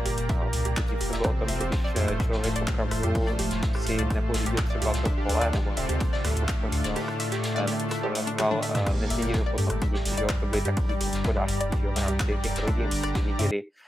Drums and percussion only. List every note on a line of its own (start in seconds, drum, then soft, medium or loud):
0.06 closed hi-hat medium
0.06 open hi-hat medium
0.18 closed hi-hat soft
0.29 kick loud
0.29 closed hi-hat medium
0.29 closed hi-hat soft
0.53 closed hi-hat medium
0.53 open hi-hat loud
0.65 closed hi-hat soft
0.77 kick loud
0.77 snare loud
0.77 clap loud
0.77 closed hi-hat soft
0.77 closed hi-hat loud
1.00 closed hi-hat medium
1.00 open hi-hat loud
1.13 snare medium
1.13 closed hi-hat soft
1.24 kick loud
1.24 cross-stick medium
1.24 closed hi-hat medium
1.24 closed hi-hat soft
1.48 closed hi-hat medium
1.48 open hi-hat loud
1.61 closed hi-hat soft
1.72 kick loud
1.72 snare loud
1.72 closed hi-hat medium
1.72 closed hi-hat soft
1.96 closed hi-hat medium
1.96 open hi-hat medium
2.08 cross-stick medium
2.08 closed hi-hat soft
2.20 kick loud
2.20 closed hi-hat medium
2.20 closed hi-hat soft
2.32 snare medium
2.44 snare soft
2.44 closed hi-hat medium
2.44 open hi-hat loud
2.56 closed hi-hat soft
2.68 kick loud
2.68 snare loud
2.68 clap loud
2.68 closed hi-hat soft
2.68 closed hi-hat loud
2.91 cross-stick medium
2.91 closed hi-hat medium
2.91 open hi-hat loud
3.03 closed hi-hat soft
3.15 kick loud
3.15 closed hi-hat soft
3.15 open hi-hat medium
3.28 closed hi-hat soft
3.39 closed hi-hat medium
3.39 open hi-hat loud
3.51 snare soft
3.51 closed hi-hat soft
3.63 kick loud
3.63 snare loud
3.63 closed hi-hat medium
3.63 closed hi-hat soft
3.75 cross-stick medium
3.86 closed hi-hat medium
3.86 open hi-hat medium
3.99 closed hi-hat soft
4.10 kick loud
4.10 closed hi-hat soft
4.10 closed hi-hat medium
4.34 snare loud
4.34 closed hi-hat medium
4.34 open hi-hat loud
4.46 closed hi-hat soft
4.57 kick loud
4.57 cross-stick medium
4.57 snare loud
4.57 clap loud
4.57 closed hi-hat medium
4.57 closed hi-hat soft
4.82 closed hi-hat medium
4.82 open hi-hat medium
4.94 snare medium
4.94 closed hi-hat soft
5.05 kick loud
5.05 closed hi-hat medium
5.05 closed hi-hat soft
5.29 closed hi-hat medium
5.29 open hi-hat loud
5.41 cross-stick medium
5.41 closed hi-hat soft
5.53 kick loud
5.53 snare loud
5.53 closed hi-hat medium
5.53 closed hi-hat soft
5.77 closed hi-hat medium
5.77 open hi-hat medium
5.89 closed hi-hat soft
6.00 kick loud
6.00 closed hi-hat medium
6.00 closed hi-hat soft
6.13 snare medium
6.24 cross-stick medium
6.24 snare soft
6.24 closed hi-hat medium
6.24 open hi-hat loud
6.37 closed hi-hat soft
6.48 kick loud
6.48 snare loud
6.48 clap loud
6.48 closed hi-hat loud
6.48 closed hi-hat soft
6.72 closed hi-hat medium
6.72 open hi-hat medium
6.84 snare soft
6.84 closed hi-hat soft
6.95 closed hi-hat soft
6.95 open hi-hat medium
7.08 cross-stick soft
7.08 closed hi-hat soft
7.20 closed hi-hat medium
7.20 open hi-hat loud
7.32 snare soft
7.32 closed hi-hat soft
7.43 snare loud
7.43 closed hi-hat soft
7.43 closed hi-hat medium
7.67 closed hi-hat medium
7.67 open hi-hat medium
7.80 closed hi-hat soft
7.91 cross-stick medium
7.91 closed hi-hat medium
7.91 closed hi-hat soft
8.15 closed hi-hat medium
8.15 open hi-hat loud
8.27 closed hi-hat soft
8.39 clap loud
8.39 closed hi-hat soft
8.39 closed hi-hat medium
8.39 high tom medium
8.51 high tom medium
8.62 closed hi-hat medium
8.62 open hi-hat medium
8.75 cross-stick medium
8.75 snare medium
8.75 closed hi-hat soft
8.75 mid tom medium
8.86 kick loud
8.86 cross-stick medium
8.86 closed hi-hat medium
8.86 closed hi-hat soft
8.86 crash medium
9.10 closed hi-hat medium
9.10 open hi-hat loud
9.22 closed hi-hat soft
9.33 kick loud
9.33 snare loud
9.33 closed hi-hat soft
9.33 closed hi-hat medium
9.58 closed hi-hat medium
9.58 open hi-hat medium
9.70 cross-stick medium
9.70 closed hi-hat soft
9.82 kick loud
9.82 closed hi-hat soft
9.82 closed hi-hat medium
9.94 snare medium
10.05 snare soft
10.05 closed hi-hat medium
10.05 open hi-hat loud
10.17 closed hi-hat soft
10.29 kick loud
10.29 snare loud
10.29 clap loud
10.29 closed hi-hat soft
10.29 closed hi-hat loud
10.53 cross-stick soft
10.53 closed hi-hat medium
10.53 open hi-hat medium
10.65 closed hi-hat soft
10.77 kick loud
10.77 closed hi-hat soft
10.77 open hi-hat medium
10.89 closed hi-hat soft
11.01 closed hi-hat medium
11.01 open hi-hat loud
11.13 snare soft
11.13 closed hi-hat soft
11.24 kick loud
11.24 snare loud
11.24 closed hi-hat medium
11.24 closed hi-hat soft
11.37 cross-stick medium
11.48 closed hi-hat medium
11.48 open hi-hat medium
11.61 closed hi-hat soft
11.72 kick loud
11.72 closed hi-hat soft
11.72 closed hi-hat medium
11.96 snare loud
11.96 closed hi-hat medium
11.96 open hi-hat loud
12.08 closed hi-hat soft
12.20 kick loud
12.20 cross-stick soft
12.20 snare loud
12.20 clap loud
12.20 closed hi-hat soft
12.20 closed hi-hat medium
12.44 closed hi-hat medium
12.44 open hi-hat loud
12.56 snare medium
12.56 closed hi-hat soft
12.68 kick loud
12.68 closed hi-hat soft
12.68 closed hi-hat medium
12.91 closed hi-hat medium
12.91 open hi-hat loud
13.04 cross-stick medium
13.04 closed hi-hat soft
13.15 kick loud
13.15 snare loud
13.15 closed hi-hat soft
13.15 closed hi-hat medium
13.39 closed hi-hat medium
13.39 open hi-hat loud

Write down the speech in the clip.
Jo, prostě dřív to bylo o tom, že když eh, člověk opravdu si nepořídil třeba to pole nebo ho nehospodařoval, eh, nehospodařoval eh, nezdědili ho potom ty děti, že jo, to byly takový ty hospodářství, že jo, v rámci těch rodin, co se dědili.